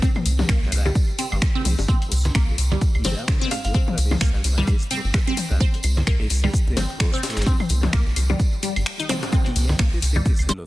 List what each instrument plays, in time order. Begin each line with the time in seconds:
0.02 synth arpeggio sound C4, kick, tambourine, shaker
0.15 high tom, tambourine, claves
0.26 analog synth bass C2, open hi-hat, tambourine, shaker
0.39 snare, high tom, tambourine, high bongo, low conga
0.49 analog synth bass C2, synth arpeggio sound A#3, finger snap, kick, snare, shaker
0.62 analog synth bass A#1, snare, tambourine
0.72 analog synth bass C2, open hi-hat, tambourine, claves, shaker
0.86 synth arpeggio sound G3, tambourine, low conga
0.95 kick, tambourine, shaker
1.09 tambourine
1.19 synth arpeggio sound C4, open hi-hat, tambourine, shaker
1.32 analog synth bass G1, tambourine, claves
1.42 finger snap, kick, snare, tambourine, shaker
1.55 synth arpeggio sound C4, tambourine
1.65 analog synth bass C2, open hi-hat, high tom, tambourine, shaker
1.78 analog synth bass G1, tambourine, high bongo
1.88 synth arpeggio sound C4, kick, tambourine, shaker
2.02 closed hi-hat, tambourine
2.12 analog synth bass C2, open hi-hat, tambourine, shaker
2.25 snare, tambourine, low conga
2.35 analog synth bass C2, synth arpeggio sound A#3, finger snap, kick, snare, claves, shaker
2.48 analog synth bass A#1, tambourine
2.58 analog synth bass C2, open hi-hat, tambourine, shaker
2.71 synth arpeggio sound G3, tambourine, low conga
2.81 kick, tambourine, shaker
2.95 analog synth bass C2, tambourine, claves
3.04 analog synth bass G1, synth arpeggio sound C4, open hi-hat, high tom, tambourine, high bongo, low conga
3.19 tambourine
3.28 finger snap, kick, snare, tambourine, shaker
3.41 synth arpeggio sound C4, snare, tambourine
3.51 synth bell F5, open hi-hat, tambourine, high bongo, claves, shaker
3.64 analog synth bass G1, synth bell F5, closed hi-hat, tambourine
3.74 synth arpeggio sound C4, kick, tambourine, shaker
3.88 high tom, tambourine
3.98 analog synth bass C2, open hi-hat, tambourine, shaker
4.11 snare, high tom, tambourine, high bongo, low conga, claves
4.21 analog synth bass C2, synth arpeggio sound A#3, finger snap, kick, snare, shaker
4.34 analog synth bass A#1, snare, tambourine
4.44 analog synth bass C2, open hi-hat, tambourine, shaker
4.58 synth arpeggio sound G3, tambourine, low conga
4.67 kick, tambourine, claves, shaker
4.81 tambourine
4.91 synth arpeggio sound C4, open hi-hat, tambourine, shaker
5.04 analog synth bass G1, tambourine
5.14 finger snap, kick, snare, tambourine, shaker
5.27 synth arpeggio sound C4, tambourine, claves
5.37 open hi-hat, high tom, tambourine, shaker
5.51 analog synth bass C2, tambourine
5.61 synth arpeggio sound C4, kick, tambourine, shaker
5.74 closed hi-hat, tambourine
5.83 analog synth bass C2, open hi-hat, tambourine, claves, shaker
5.97 snare, tambourine, low conga
6.07 analog synth bass C2, synth arpeggio sound A#3, finger snap, kick, snare, shaker
6.20 analog synth bass A#1, tambourine
6.30 analog synth bass C2, open hi-hat, tambourine, shaker
6.44 synth arpeggio sound G3, tambourine, low conga, claves
6.54 kick, tambourine, shaker
6.67 analog synth bass C2, tambourine
6.77 analog synth bass G1, synth arpeggio sound C4, open hi-hat, high tom, tambourine, high bongo, low conga
6.90 tambourine
7.00 finger snap, kick, snare, claves, shaker
7.13 synth arpeggio sound C4, snare, tambourine
7.23 snare, open hi-hat, tambourine, high bongo, shaker
7.30 snare, shaker
7.37 analog synth bass G1, snare, tambourine, shaker
7.42 snare, shaker
7.46 synth arpeggio sound C4, kick, tambourine, shaker
7.60 high tom, tambourine, claves
7.69 analog synth bass C2, open hi-hat, tambourine, shaker
7.83 snare, high tom, tambourine, high bongo, low conga
7.93 analog synth bass C2, synth arpeggio sound A#3, finger snap, kick, snare, tambourine, shaker
8.06 analog synth bass A#1, snare, tambourine
8.16 analog synth bass C2, open hi-hat, tambourine, claves, shaker
8.30 synth arpeggio sound G3, high tom, tambourine, high bongo, low conga
8.40 kick, tambourine, shaker
8.53 tambourine
8.63 synth arpeggio sound G3, open hi-hat, tambourine, shaker
8.76 analog synth bass G1, closed hi-hat, tambourine, claves
8.86 finger snap, tambourine, shaker
8.99 synth arpeggio sound D#4, tambourine, shaker
9.09 synth arpeggio sound C4, closed hi-hat, open hi-hat, high tom, tambourine, zap
9.23 tambourine, high bongo, shaker
9.32 synth arpeggio sound C4, kick, tambourine, shaker
9.46 closed hi-hat, tambourine
9.56 analog synth bass C2, open hi-hat, tambourine, shaker
9.69 snare, tambourine, low conga
9.79 analog synth bass C2, synth arpeggio sound A#3, finger snap, kick, snare, claves, shaker
9.92 analog synth bass A#1, tambourine
10.02 analog synth bass C2, open hi-hat, tambourine, shaker
10.16 synth arpeggio sound G3, tambourine, low conga
10.26 kick, tambourine, shaker
10.39 analog synth bass C2, tambourine, claves
10.49 analog synth bass G1, synth arpeggio sound C5, open hi-hat, high tom, tambourine, high bongo, low conga